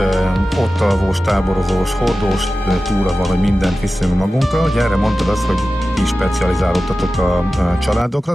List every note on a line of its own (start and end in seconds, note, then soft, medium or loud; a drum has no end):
0.00 0.49 F1 loud
0.00 4.37 D3 medium
0.00 4.37 F3 medium
0.00 7.49 G#3 medium
0.00 1.26 F4 medium
0.00 0.16 G#4 medium
0.13 1.30 A#4 loud
0.13 closed hi-hat medium
0.36 kick loud
0.52 1.27 F2 medium
0.52 snare loud
0.52 closed hi-hat medium
0.76 snare soft
0.91 kick medium
0.91 closed hi-hat medium
1.30 2.82 F1 medium
1.30 3.60 G#4 medium
1.30 4.38 G5 medium
1.30 kick loud
1.30 closed hi-hat medium
1.69 closed hi-hat medium
2.07 snare loud
2.07 closed hi-hat medium
2.31 snare medium
2.47 closed hi-hat medium
2.70 snare medium
2.86 3.21 F1 medium
2.86 closed hi-hat medium
3.09 closed hi-hat soft
3.24 4.21 D1 medium
3.24 closed hi-hat medium
3.48 kick loud
3.64 snare loud
3.64 closed hi-hat medium
4.03 closed hi-hat medium
4.41 5.94 A#1 medium
4.41 8.02 C3 medium
4.41 7.50 A#3 medium
4.41 7.50 D#4 medium
4.41 4.82 D5 loud
4.41 kick loud
4.41 closed hi-hat medium
4.65 snare soft
4.80 5.99 C5 loud
4.80 closed hi-hat medium
5.04 snare soft
5.19 snare loud
5.19 closed hi-hat medium
5.43 snare soft
5.58 closed hi-hat medium
5.82 closed hi-hat soft
5.97 6.72 A#1 loud
5.97 7.16 G#4 loud
5.97 closed hi-hat medium
6.36 closed hi-hat medium
6.59 kick medium
6.75 7.50 F1 medium
6.75 snare loud
6.75 closed hi-hat medium
6.99 snare soft
7.14 8.02 G4 medium
7.14 kick medium
7.14 closed hi-hat medium
7.53 8.02 C2 loud
7.53 8.02 F3 medium
7.53 8.02 A#3 medium
7.53 8.02 F4 medium
7.53 kick loud
7.53 closed hi-hat medium
7.92 closed hi-hat medium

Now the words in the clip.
e, ott alvós, táborozós, hordós túra van, hogy mindent viszünk magunkkal. Ugye erre mondtad azt, hogy ki specializálódtatok a, családokra,